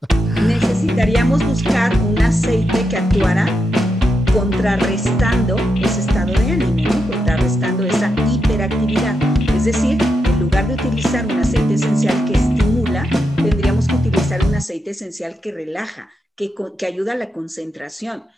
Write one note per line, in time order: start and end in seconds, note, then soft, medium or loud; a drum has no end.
0.10 0.73 A1 medium
0.10 0.34 A2 medium
0.10 0.34 E3 medium
0.10 kick loud
0.10 open hi-hat medium
0.37 0.60 A2 medium
0.37 0.60 E3 medium
0.37 open hi-hat soft
0.62 0.86 A2 medium
0.62 0.86 F#3 medium
0.62 snare medium
0.62 open hi-hat medium
0.88 0.98 A2 medium
0.88 1.12 A2 medium
0.88 1.12 F#3 medium
0.88 open hi-hat soft
1.02 1.12 A1 medium
1.02 kick medium
1.15 1.77 A1 medium
1.15 1.38 A2 medium
1.15 1.39 E3 medium
1.15 kick medium
1.15 open hi-hat medium
1.40 1.64 A2 medium
1.40 1.64 E3 medium
1.40 open hi-hat soft
1.66 1.90 A2 medium
1.66 1.90 F#3 medium
1.66 snare loud
1.66 open hi-hat medium
1.92 2.14 A1 medium
1.92 2.16 A2 medium
1.92 2.16 F#3 medium
1.92 kick medium
1.92 open hi-hat soft
2.17 2.92 A1 medium
2.17 2.42 A2 medium
2.17 2.42 E3 medium
2.17 kick loud
2.17 open hi-hat medium
2.43 2.68 A2 medium
2.43 2.68 E3 medium
2.43 open hi-hat soft
2.69 2.94 A2 medium
2.69 2.94 F#3 medium
2.69 open hi-hat medium
2.74 snare loud
2.96 3.19 A2 medium
2.96 3.20 F#3 medium
2.96 open hi-hat soft
3.11 3.21 A1 medium
3.11 kick medium
3.11 snare soft
3.21 3.45 A2 medium
3.21 3.85 A2 medium
3.21 3.46 E3 medium
3.21 kick medium
3.21 open hi-hat soft
3.48 3.72 A2 medium
3.48 3.72 E3 medium
3.48 open hi-hat soft
3.74 3.98 A2 medium
3.74 3.99 F#3 medium
3.74 snare medium
3.74 open hi-hat medium
4.02 4.22 B1 medium
4.02 4.25 B2 medium
4.02 4.25 F#3 medium
4.02 kick medium
4.02 open hi-hat soft
4.27 4.90 B1 medium
4.27 4.51 B2 medium
4.27 4.51 F#3 medium
4.27 kick medium
4.27 open hi-hat medium
4.52 4.76 B2 medium
4.52 4.77 F#3 medium
4.52 open hi-hat soft
4.80 5.03 B2 medium
4.80 5.03 G#3 medium
4.80 snare loud
4.80 open hi-hat medium
5.05 5.16 B2 medium
5.05 5.29 B2 medium
5.05 5.29 G#3 medium
5.05 open hi-hat soft
5.19 5.29 B1 medium
5.19 kick medium
5.32 5.94 B1 medium
5.32 5.55 B2 medium
5.32 5.56 F#3 medium
5.32 kick medium
5.32 open hi-hat medium
5.58 5.81 B2 medium
5.58 5.82 F#3 medium
5.58 open hi-hat soft
5.83 6.07 B2 medium
5.83 6.07 G#3 medium
5.83 snare medium
5.83 open hi-hat medium
6.08 6.31 B1 medium
6.08 6.33 B2 medium
6.08 6.33 G#3 medium
6.08 kick medium
6.08 open hi-hat soft
6.34 7.09 B1 medium
6.34 6.59 B2 medium
6.34 6.59 F#3 medium
6.34 kick loud
6.34 open hi-hat medium
6.60 6.85 B2 medium
6.60 6.85 F#3 medium
6.60 open hi-hat soft
6.86 7.10 B2 medium
6.86 7.11 G#3 medium
6.86 open hi-hat medium
6.90 snare loud
7.13 7.37 B2 soft
7.13 7.37 G#3 medium
7.13 open hi-hat soft
7.28 7.38 B1 medium
7.28 kick medium
7.38 7.62 B2 medium
7.38 8.02 B2 medium
7.38 7.63 F#3 medium
7.38 kick medium
7.38 open hi-hat medium
7.64 7.89 B2 medium
7.64 7.89 F#3 medium
7.64 open hi-hat soft
7.90 8.15 B2 medium
7.90 8.15 G#3 medium
7.90 snare medium
7.90 open hi-hat medium
8.17 8.38 D2 medium
8.17 8.41 D3 medium
8.17 8.41 A3 medium
8.17 open hi-hat soft
8.44 9.06 D2 medium
8.44 8.67 D3 medium
8.44 8.67 A3 medium
8.44 kick medium
8.44 open hi-hat medium
8.71 8.94 D3 medium
8.71 8.94 A3 medium
8.71 open hi-hat soft
8.96 9.19 D3 medium
8.96 9.19 B3 medium
8.96 snare medium
8.96 open hi-hat medium
9.21 9.45 D3 medium
9.21 9.32 D3 medium
9.21 9.45 B3 medium
9.21 open hi-hat soft
9.35 9.46 D2 medium
9.35 kick medium
9.48 10.10 D2 medium
9.48 9.71 D3 medium
9.48 9.71 A3 medium
9.48 kick medium
9.48 open hi-hat medium
9.74 9.97 D3 medium
9.74 9.98 A3 medium
9.74 open hi-hat soft
9.99 10.23 D3 medium
9.99 10.23 B3 medium
9.99 snare medium
9.99 open hi-hat medium
10.25 10.46 D2 medium
10.25 10.49 D3 medium
10.25 10.49 B3 medium
10.25 kick medium
10.25 open hi-hat medium
10.52 11.24 D2 medium
10.52 10.76 D3 medium
10.52 10.76 A3 medium
10.52 kick loud
10.52 open hi-hat medium
10.78 11.02 D3 medium
10.78 11.02 A3 medium
10.78 open hi-hat soft
11.04 11.27 D3 medium
11.04 11.28 B3 medium
11.04 snare medium
11.04 open hi-hat medium
11.29 11.53 D3 medium
11.29 11.53 B3 medium
11.29 open hi-hat soft
11.43 11.53 D2 medium
11.43 kick medium
11.43 snare soft
11.56 11.79 D3 medium
11.56 12.18 D3 medium
11.56 11.79 A3 medium
11.56 kick medium
11.56 open hi-hat medium
11.82 12.05 D3 medium
11.82 12.05 A3 medium
11.82 open hi-hat soft
12.08 12.32 D3 medium
12.08 12.32 B3 medium
12.08 snare medium
12.08 open hi-hat medium
12.34 12.55 D2 medium
12.34 12.57 D3 medium
12.34 12.57 B3 medium
12.34 kick medium
12.34 open hi-hat soft
12.60 12.83 E2 medium
12.60 13.22 E2 medium
12.60 12.83 B2 medium
12.60 kick medium
12.60 open hi-hat medium
12.86 13.09 E2 medium
12.86 13.09 B2 medium
12.86 open hi-hat soft
13.12 13.35 E2 medium
13.12 13.35 C#3 medium
13.12 snare medium
13.12 open hi-hat medium
13.38 13.61 E2 medium
13.38 13.61 C#3 medium
13.38 13.48 E3 medium
13.38 open hi-hat soft
13.52 13.61 E2 medium
13.52 kick medium
13.63 13.86 E2 medium
13.63 14.25 E2 medium
13.63 13.87 B2 medium
13.63 kick medium
13.63 open hi-hat medium
13.89 14.12 E2 medium
13.89 14.13 B2 medium
13.89 open hi-hat soft
14.14 14.38 E2 medium
14.14 14.38 C#3 medium
14.14 snare medium
14.14 open hi-hat medium
14.40 14.64 E2 medium
14.40 14.62 E2 medium
14.40 14.64 C#3 medium
14.40 kick medium
14.40 open hi-hat soft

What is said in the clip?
Necesitaríamos buscar un aceite que actuara contrarrestando ese estado de ánimo, ¿no? Contrarrestando esa hiperactividad. Es decir, en lugar de utilizar un aceite esencial que estimula, tendríamos que utilizar un aceite esencial que relaja, que, que ayuda a la concentración.